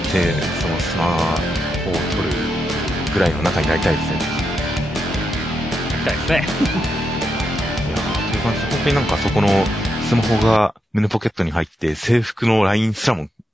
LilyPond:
<<
  \new Staff \with { instrumentName = "Lead electric guitar" } { \time 4/4 \key c \mixolydian \tempo 4 = 159 d''8 c''8 d''8 d''8 c''8 d''8 d''8 c''8 | d''8 a'2. r8 | r4. a''4. g''8 f''8 | d''8 r2. r8 |
r4. a''4. g''8 f''8 | d''8 r8 d'''16 c'''16 a''16 g''16 f''16 d''16 c''16 a'16 gis'16 g'16 a'8~ | a'4. r2 d'''8 | }
  \new Staff \with { instrumentName = "Distorted electric guitar" } { \clef bass \time 4/4 \key c \mixolydian d,8 d,8 f,8 gis,8 ees,4 d,8 f,8 | d,8 d,8 f,8 gis,8 ees,4 d,8 f,8 | d,8 d,8 f,8 gis,8 ees,4 d,8 f,8 | d,8 d,8 f,8 gis,8 ees,4 f,8 ees,8 |
d,8 d,8 f,8 gis,8 ees,4 d,8 f,8 | d,8 d,8 f,8 gis,8 ees,4 d,8 f,8 | d,8 d,8 f,8 gis,8 ees,4 d,8 f,8 | }
  \new Staff \with { instrumentName = "Distorted electric guitar" } { \clef bass \time 4/4 \key c \mixolydian d,8 d,8 f,8 gis,8 ees,4 d,8 f,8 | d,8 d,8 f,8 gis,8 ees,4 d,8 f,8 | d,8 d,8 f,8 gis,8 ees,4 d,8 f,8 | d,8 d,8 f,8 gis,8 ees,4 f,8 ees,8 |
d,8 d,8 f,8 gis,8 ees,4 d,8 f,8 | d,8 d,8 f,8 gis,8 ees,4 d,8 f,8 | d,8 d,8 f,8 gis,8 ees,4 d,8 f,8 | }
  \new Staff \with { instrumentName = "Fingered electric bass" } { \clef bass \time 4/4 \key c \mixolydian d,,8 d,,8 f,,8 gis,,8 ees,,4 d,,8 f,,8 | d,,8 d,,8 f,,8 gis,,8 ees,,4 d,,8 f,,8 | d,,8 d,,8 f,,8 gis,,8 ees,,4 d,,8 f,,8 | d,,8 d,,8 f,,8 gis,,8 ees,,4 f,,8 ees,,8 |
d,,8 d,,8 f,,8 gis,,8 ees,,4 d,,8 f,,8 | d,,8 d,,8 f,,8 gis,,8 ees,,4 d,,8 f,,8 | d,,8 d,,8 f,,8 gis,,8 ees,,4 d,,8 f,,8 | }
  \new DrumStaff \with { instrumentName = "Drums" } \drummode { \time 4/4 <cymc bd>8 bd8 <cymc sn>8 bd8 <cymc bd>4 <cymc sn>8 bd8 | <cymc bd>8 bd8 <cymc sn>8 bd8 <cymc bd>4 <cymc sn>8 bd8 | <cymc bd>8 bd8 <cymc sn>8 bd8 <cymc bd>4 <cymc sn>8 bd8 | <cymc bd>8 bd8 <cymc sn>8 bd8 <cymc bd>4 <cymc sn>8 bd8 |
<cymc bd>8 bd8 <cymc sn>8 bd8 <cymc bd>4 <cymc sn>8 bd8 | <cymc bd>8 bd8 <cymc sn>8 bd8 <cymc bd>4 <cymc sn>8 bd8 | <cymc bd>8 bd8 <cymc sn>8 bd8 <cymc bd>4 <cymc sn>8 bd8 | }
>>